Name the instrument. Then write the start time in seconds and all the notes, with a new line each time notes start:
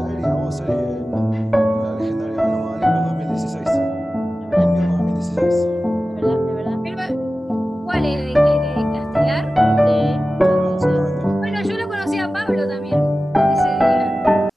upright piano
Already playing: E2 B2 F#5 G#5
0.23 D3 E5
0.68 B2 D5
1.13 A2
1.53 A3 C#5
2.00 E4
2.38 E5
2.44 A3
2.82 E3 F#5
3.29 A3
3.66 E5
3.72 C#4
4.14 A3
4.52 D5
4.57 F2
4.99 A3
5.37 C5
5.42 F4
5.84 A3
6.22 C3 A4
6.66 A3
7.09 C4
7.50 A3
7.93 D2
8.35 D3 D5
8.76 A3
9.15 D3 E5
9.56 A2 F#5
9.78 D5
9.99 D3
10.40 F#3 C#5
10.81 D3 B4
11.24 G2
11.65 G3
12.06 D4
12.48 G3 B4
12.91 D3 D5
13.35 G3 E5 G5
13.58 F#5
13.80 B3 E5 G5
14.25 G3 D#5 A5